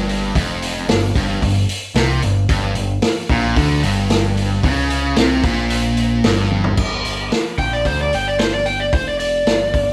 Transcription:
Already playing: G1 G2
0.09 open hi-hat
0.35 F1 F2, kick, open hi-hat
0.62 open hi-hat
0.88 G1 G2, snare, open hi-hat
1.15 G1 G2, kick, open hi-hat
1.42 G1 G2, kick, open hi-hat
1.69 open hi-hat
1.94 C2 C3, snare, open hi-hat
2.22 G1 G2, open hi-hat
2.49 G1 G2, kick, open hi-hat
2.75 G1 G2, open hi-hat
3.02 snare, open hi-hat
3.29 A#1 A#2, kick, open hi-hat
3.56 D2 D3, kick, open hi-hat
3.83 G1 G2, open hi-hat
4.10 snare, open hi-hat
4.37 open hi-hat
4.63 C#2 C#3, kick, open hi-hat
4.90 open hi-hat
5.16 C2 C3, snare, open hi-hat
5.43 A#1 A#2, kick, open hi-hat
5.70 open hi-hat
5.97 open hi-hat
6.24 G1 G2, snare, open hi-hat
6.51 high tom
6.64 floor tom
6.77 G1, kick, crash
7.05 G1, open hi-hat
7.32 snare, open hi-hat
7.58 A#1 G5, kick, open hi-hat
7.73 D5
7.85 D2 C5, kick, open hi-hat
8.01 D5
8.13 G1 G5, open hi-hat
8.28 D5
8.39 C5, snare, open hi-hat
8.53 D5
8.66 G5, open hi-hat
8.80 D5
8.93 F1 C5, kick, open hi-hat
9.08 D5
9.19 D5, open hi-hat
9.46 G1, snare, open hi-hat
9.74 G1, kick, open hi-hat

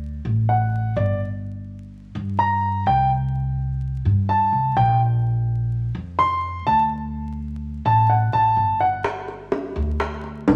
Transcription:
Already playing: D2
0.25 A1
0.49 F#5
0.96 G1 D5
2.15 G2
2.39 A#5
2.86 C2 G5
4.05 G2
4.29 A5
4.52 C2
4.76 A#1 G5
5.95 F2
6.19 C6
6.66 D2 A5
7.85 A1 A5
8.09 F#5
8.33 A1 A5
8.57 G1
8.80 F#5
9.04 high bongo
9.28 high bongo
9.52 high bongo
9.76 D2, high bongo
10.00 high bongo
10.24 high bongo
10.47 C2, high bongo, low bongo

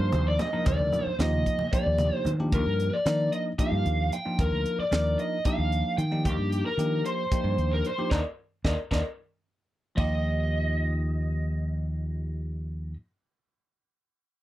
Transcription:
Already playing: F3 A#3 D4 D#4 A#4 C5
0.00 G2
0.12 D#2, closed hi-hat, high conga, low conga
0.28 D5
0.39 D#5, snare, closed hi-hat, low conga
0.53 F3 A#3 D4 D#4 A#4
0.66 D#2 D5, kick, closed hi-hat, muted conga, low conga
0.79 D2, high conga
0.93 closed hi-hat, low conga
1.06 muted fingered electric bass stroke, low conga
1.19 D#2 F3 A#3 D#4 F4 G4 D#5, snare, closed hi-hat
1.33 high conga
1.46 kick, closed hi-hat, low conga
1.59 muted conga, low conga
1.72 F3 A#3 D4 D#4 G4 D5, muted fingered electric bass stroke, kick, closed hi-hat
1.86 D#2
1.98 closed hi-hat, high conga
2.16 C5
2.25 D#3, closed hi-hat, low conga
2.38 F3 A#3 D4 D#4 G4, low conga
2.52 D#2 A#4, kick, closed hi-hat
2.66 G2
2.80 closed hi-hat
2.93 D5
3.05 D#3 F3 A#3 D4 D#4 A#4, snare, closed hi-hat
3.33 D#5, closed hi-hat
3.58 F3 A#3 D4 D#4 G4 F5, kick, closed hi-hat
3.72 G2
3.86 D#2, closed hi-hat
4.12 G5, closed hi-hat
4.25 F3 A#3 D4 D#4 F4
4.39 D#2 A#4, kick, closed hi-hat
4.52 D2
4.66 closed hi-hat
4.78 D5, muted fingered electric bass stroke
4.91 D#2 F3 A#3 D4 D#4 A#4, snare, closed hi-hat
5.19 D#5, closed hi-hat
5.45 F3 A#3 D4 D#4 G4 F5, muted fingered electric bass stroke, kick, closed hi-hat
5.58 D#2
5.72 closed hi-hat
5.98 D#3 G5, closed hi-hat
6.11 F3 A#3 D4 D#4 G4
6.25 D#2 G4, kick, closed hi-hat
6.38 G2
6.52 closed hi-hat
6.66 A#4
6.77 D#3 F3 A#3 D4 D#4 G4, closed hi-hat
7.05 C5, closed hi-hat
7.32 F3 A#3 D4 D#4 G4, kick, closed hi-hat
7.44 G2
7.58 D#2, closed hi-hat
7.73 A#4
7.85 C5, closed hi-hat
7.98 F3 A#3 D4 D#4 G4
8.11 D#2 A#3 D4 D#4 A#4 D5 D#5, kick, snare
8.64 D#2 A#3 D4 D#4 A#4 D5 D#5, kick, snare
8.91 D#2 A#3 D4 D#4 A#4 D5 D#5, kick, snare
9.95 D#2 F3 A#3 D#4 F4 D#5, kick, crash
9.99 G4

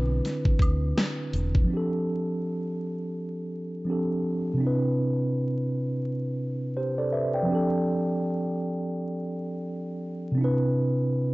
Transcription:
Already playing: B1 D3 C4 D4 E4 B4
0.25 snare, closed hi-hat, shaker
0.45 muted fingered electric bass stroke, kick
0.59 D2, kick, closed hi-hat, high woodblock, shaker
0.98 snare, closed hi-hat, shaker
1.33 E1, closed hi-hat, shaker
1.55 kick
1.64 F3 C4
1.70 D4 G4
1.77 A4
3.85 F3 C4 D4
3.90 G4 A4
4.54 C3 C4
4.60 D4 E4
4.67 B4
6.77 G4 C5
6.98 A4 D5
7.13 B4 E5
7.34 D5 G5
7.43 F3 C4
7.49 D4 G4
7.55 A4
10.32 C3 C4
10.38 D4 E4
10.44 B4

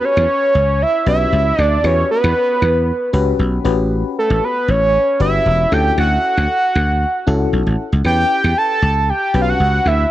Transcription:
Already playing: C#4 F#4 G4 B4
0.05 C#5
0.17 E2
0.55 C#2
0.82 E5
1.06 B1 C#4 F#4 G4 B4 E5
1.32 C#2
1.58 D2 D5
1.84 E2 C#4 F#4 G4 B4 C#5
2.11 B4
2.24 E2
2.62 E2
3.13 C#2 C#4 F#4 G4 B4
3.39 B1
3.65 A1 C#4 F#4 G4 B4
4.19 A4
4.30 A1
4.44 B4
4.68 A1 C#5
5.20 G1 C#4 F#4 G4 B4 E5
5.46 E1
5.71 D2 C#4 E4 F#4 A4 G5
5.98 D2 F#5
6.37 D2
6.75 D2
7.27 C#2 C#4 E4 F#4 A4
7.53 B1
7.67 A1
7.92 C#2
8.04 E2 C#4 E4 G4 B4 G5
8.44 E2
8.58 A5
8.82 C#2
9.03 A5
9.10 G5
9.34 B1 C#4 F#4 G4 B4
9.42 F5
9.49 F#5
9.60 C#2
9.85 D2 E5

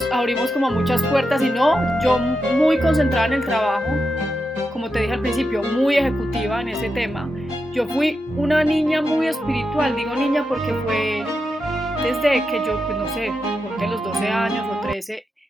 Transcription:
Already playing: C5
0.35 G3 C5 E5
0.69 F1 F2 G#4
1.03 G#3 C5 F5
1.22 A#4
1.39 G#3 C5 F5
1.73 F1 F2 F5
2.07 G#3 C5 D#5 F5
2.42 G#3 C5 C#5 F5
2.76 D#2 C5
3.12 G3 C5 G5
3.30 A#4
3.48 G3 C5 G5
3.83 D#2
4.19 G3 C5 G5
4.56 G3 C5 G5
4.90 C#2 G#4
5.07 G4
5.25 A#3 F4 C#5 F5
5.62 A#3 G#4 C#5 F5
5.81 G4
5.97 C2 F4
6.34 C4 D#4 F5 G#5
6.54 F4
6.72 C2 C4 G4 E5 A#5
6.91 E4
7.09 F1 F2 F4
7.48 C4 F5 G#5
7.89 C4 F5 G#5
8.27 F1 F2
8.66 C4 F5 G#5
8.86 C4 C5
9.05 A#3 C4 A#4 F5 G#5
9.34 C4 C5
9.42 G#1 G#3 G#4
9.79 A#3 C4 D#4 A#4 G#5
10.17 C4 D#4 C5 G#5
10.52 G1 D#4 D#5
10.70 A#3 A#4
10.88 A#3 C#4 D#4 C#5 A#5
11.19 F5
11.25 A#3 D#4 D#5 A#5
11.60 G#1 F4 F5
11.96 C4 D#4 D#5 G#5
12.34 C4 D#4 D#5 G#5
12.69 G#1
13.05 C4 D#4 G#5
13.24 C4 C5
13.43 G#3 C4 D#4 G#4 G#5
13.69 A#3 A#4
13.77 F2 F3 F4
14.13 G3 C4 F4 G4 G#5
14.50 G#3 C4 F4 G#4 G#5
14.84 E2 C4 C5

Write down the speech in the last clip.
Abrimos como muchas puertas y no, yo muy concentrada en el trabajo, como te dije al principio, muy ejecutiva en ese tema. Yo fui una niña muy espiritual, digo niña porque fue desde que yo, pues no sé, ponte los 12 años o 13,